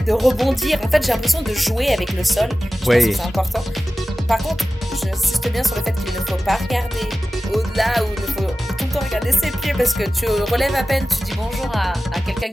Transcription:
0.00 A#4
0.09 F#1, closed hi-hat
0.20 F#1, cross-stick, open hi-hat
0.30 F#1 F#3, closed hi-hat
0.41 E3, kick, cross-stick, clap, closed hi-hat
0.51 F#1 F#4, closed hi-hat
0.62 G1 F#4, open hi-hat
0.72 F#1 G3, cross-stick, closed hi-hat
0.83 F#3, kick, closed hi-hat
0.93 F#1 G3, cross-stick, closed hi-hat
1.04 F#1 F#3, open hi-hat
1.14 F#1 F#3, closed hi-hat
1.25 F#3, kick, cross-stick, clap, closed hi-hat
1.35 F#1, closed hi-hat
1.46 F#1 G3, cross-stick, open hi-hat
1.56 F#1 C#4, closed hi-hat
1.67 G3, kick, closed hi-hat
1.77 A#1, cross-stick, closed hi-hat
1.88 A#1, open hi-hat
1.98 A#1 F#3, cross-stick, closed hi-hat
2.09 G3, kick, clap, closed hi-hat
2.19 A#1 F#3, closed hi-hat
2.30 A#1 G3, cross-stick, open hi-hat
2.40 A#1 F#4, closed hi-hat
2.51 F#3, kick, cross-stick, closed hi-hat
2.61 F#1 G3, closed hi-hat
2.72 F#1 F#3, open hi-hat
2.82 F#1 F#3, cross-stick, closed hi-hat
2.93 F#3, kick, clap, closed hi-hat
3.03 A#1 F#3, cross-stick, closed hi-hat
3.13 A#1 G3, open hi-hat
3.24 A#1 F#3, closed hi-hat
3.35 F#3, kick, cross-stick, closed hi-hat
3.45 F#1, closed hi-hat
3.55 F#1, cross-stick, open hi-hat
3.66 F#1 F#3, closed hi-hat
3.76 E3, kick, clap, closed hi-hat
3.87 F#1 F#4, cross-stick, closed hi-hat
3.97 G1 F#4, open hi-hat
4.08 F#1 G3, cross-stick, closed hi-hat
4.18 F#3, kick, closed hi-hat
4.29 F#1 G3, closed hi-hat
4.39 F#1 F#3, cross-stick, open hi-hat
4.50 F#1 F#3, closed hi-hat
4.60 F#3, kick, cross-stick, clap, closed hi-hat
4.71 F#1, closed hi-hat
4.81 F#1 G3, open hi-hat
4.92 F#1 C#4, cross-stick, closed hi-hat
5.02 G3, kick, closed hi-hat
5.13 A#1, cross-stick, closed hi-hat
5.23 A#1, open hi-hat
5.34 A#1 F#3, closed hi-hat
5.44 G3, kick, cross-stick, clap, closed hi-hat
5.55 A#1 F#3, closed hi-hat
5.65 A#1 G3, cross-stick, open hi-hat
5.76 A#1 F#4, closed hi-hat
5.86 F#3, kick, closed hi-hat
5.97 F#1 G3, cross-stick, closed hi-hat
6.07 F#1 F#4, clap, open hi-hat
6.18 F#1 F#3, cross-stick, closed hi-hat
6.28 F#4, kick, clap, closed hi-hat
6.39 F#1 F#4, closed hi-hat
6.49 F#1 F#3, cross-stick, open hi-hat
6.60 F#1 F#3, closed hi-hat
6.70 F#3, kick, closed hi-hat
6.81 F#1, closed hi-hat
6.91 F#1, cross-stick, open hi-hat
7.02 F#1 F#3, closed hi-hat
7.12 E3, kick, cross-stick, clap, closed hi-hat
7.23 F#1 F#4, closed hi-hat
7.33 G1 F#4, open hi-hat
7.44 F#1 G3, cross-stick, closed hi-hat
7.54 F#3, kick, closed hi-hat
7.65 F#1 G3, cross-stick, closed hi-hat
7.75 F#1 F#3, open hi-hat
7.86 F#1 F#3, closed hi-hat
7.96 F#3, kick, cross-stick, clap, closed hi-hat
8.06 F#1, closed hi-hat
8.17 F#1 G3, cross-stick, open hi-hat
8.27 F#1 C#4, closed hi-hat
8.38 G3, kick, closed hi-hat
8.48 A#1, cross-stick, closed hi-hat
8.59 A#1, open hi-hat
8.69 A#1 F#3, cross-stick, closed hi-hat
8.80 G3, kick, clap, closed hi-hat
8.90 A#1 F#3, closed hi-hat
9.01 A#1 G3, cross-stick, open hi-hat
9.11 A#1 F#4, closed hi-hat
9.22 F#3, kick, cross-stick, closed hi-hat
9.32 F#1 G3, closed hi-hat
9.43 F#1 F#3, open hi-hat
9.53 F#1 F#3, cross-stick, closed hi-hat
9.64 F#3, kick, clap, closed hi-hat
9.74 A#1 F#3, cross-stick, closed hi-hat
9.85 A#1 G3, open hi-hat
9.95 A#1 F#3, closed hi-hat
10.06 F#3, kick, cross-stick, closed hi-hat
10.16 F#1, closed hi-hat
10.27 F#1, cross-stick, open hi-hat
10.37 F#1 F#3, closed hi-hat
10.48 E3, kick, clap, closed hi-hat
10.58 F#1 F#4, cross-stick, closed hi-hat
10.69 G1 F#4, open hi-hat
10.79 F#1 G3, cross-stick, closed hi-hat
10.90 F#3, kick, closed hi-hat
11.00 F#1 G3, closed hi-hat
11.11 F#1 F#3, cross-stick, open hi-hat
11.21 F#1 F#3, closed hi-hat
11.32 F#3, kick, cross-stick, clap, closed hi-hat
11.42 F#1, closed hi-hat
11.53 F#1 G3, open hi-hat
11.63 F#1 C#4, cross-stick, closed hi-hat
11.74 G3, kick, closed hi-hat
11.84 A#1, cross-stick, closed hi-hat
11.95 A#1, open hi-hat
12.05 A#1 F#3, closed hi-hat
12.16 G3, kick, cross-stick, clap, closed hi-hat
12.26 A#1 F#3, closed hi-hat
12.37 A#1 G3, cross-stick, open hi-hat

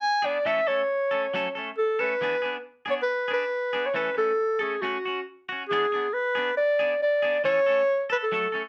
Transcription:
Already playing: G#5
0.22 B3 D4 G#4 D5
0.45 E3 A3 C#4 A4 E5
0.67 A3 C#4 A4 C#5
1.11 A3 C#4 A4
1.34 F#3 A3 C#4 A4
1.55 A3 C#4 A4
1.78 A4
1.99 A3 C#4 A4 B4
2.21 E3 B3 D4 G#4
2.42 B3 D4 G#4
2.86 B3 D4 G#4
2.90 C#5
3.03 B4
3.28 D4 G#4, muted clean electric guitar stroke
3.33 B4
3.73 B3 D4 G#4
3.86 C#5
3.94 E3 A3 C#4 A4 B4
4.15 A3 C#4 A4, muted clean electric guitar stroke
4.59 A3 C#4 G#4 A4
4.81 A3 C#4 F#4
5.05 C#4 F#4
5.49 C#4 F#4
5.69 E3 B3 D4 G#4
5.92 B3 D4 G#4
6.14 B4
6.35 B3 D4 G#4
6.57 D5
6.79 B3 D4 G#4
7.02 D5
7.22 B3 D4 G#4
7.44 E3 C#4 A4 C#5, muted clean electric guitar stroke
7.66 A3 C#4 A4
8.10 A4 B4, muted clean electric guitar stroke
8.23 A4
8.32 F#3 A3 A4, muted clean electric guitar stroke
8.52 A3 C#4 A4

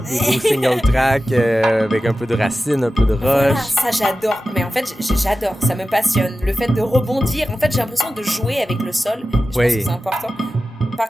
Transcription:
0.19 taiko low-mid, taiko high, high woodblock
0.30 taiko high, high woodblock
0.57 high woodblock
0.74 taiko high
0.83 taiko, taiko mid, taiko high, high woodblock
1.11 taiko mid
1.26 taiko mid, taiko high
1.37 taiko mid, taiko high, high woodblock
1.63 taiko rim, high woodblock
1.80 taiko high, high woodblock
1.91 taiko high, high woodblock
2.06 taiko mid
2.33 taiko mid, taiko high, high woodblock
2.43 taiko high, high woodblock
2.70 high woodblock
2.87 taiko high
2.97 taiko, taiko low-mid, taiko high, high woodblock
3.14 taiko low-mid
3.25 taiko low-mid
3.39 taiko low-mid, taiko high
3.50 taiko low-mid, taiko high, high woodblock
3.77 taiko rim, high woodblock
3.92 taiko high, high woodblock
4.03 taiko rim, taiko high, high woodblock
4.31 taiko rim
4.46 taiko high, high woodblock
4.56 taiko low-mid, taiko high, high woodblock
4.83 high woodblock
4.99 taiko high
5.09 taiko, taiko high, high woodblock
5.52 taiko high
5.62 taiko low-mid, taiko mid, taiko high, high woodblock
5.88 high woodblock
6.04 taiko high, high woodblock
6.15 taiko low-mid, taiko mid, taiko high, high woodblock
6.43 taiko
6.57 taiko high, high woodblock
6.68 taiko low-mid, taiko mid, taiko high, high woodblock
6.85 taiko high
6.95 taiko low-mid, taiko mid, high woodblock
7.11 taiko high
7.21 taiko, taiko low-mid, taiko high, high woodblock
7.48 taiko low-mid
7.64 taiko low-mid, taiko high
7.74 taiko low-mid, taiko high, high woodblock
8.01 taiko rim, high woodblock
8.17 taiko high, high woodblock
8.28 taiko high, high woodblock
8.43 taiko low-mid
8.69 taiko low-mid, taiko high, high woodblock
8.80 taiko high, high woodblock
9.07 high woodblock
9.23 taiko high
9.33 taiko, taiko mid, taiko high, high woodblock
9.60 taiko mid
9.75 taiko mid, taiko high
9.85 taiko mid, taiko high, high woodblock
10.12 taiko rim, high woodblock
10.28 taiko high, high woodblock
10.39 taiko high, high woodblock
10.54 taiko mid
10.81 taiko mid, taiko high, high woodblock
10.92 taiko high, high woodblock

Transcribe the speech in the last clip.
Des beaux single track euh, avec un peu de racines, un peu de roche. Voilà, ça j'adore. Mais en fait, j'adore. Ça me passionne. Le fait de rebondir. En fait, j'ai l'impression de jouer avec le sol. Je pense que c'est important. Par